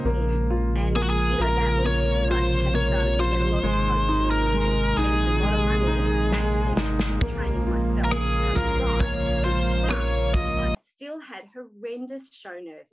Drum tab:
SD |----------------|------------o-oo|----r-------r---|
FT |----------------|----------------|o-----o-o-----o-|
BD |----------------|----------------|o-------o-----o-|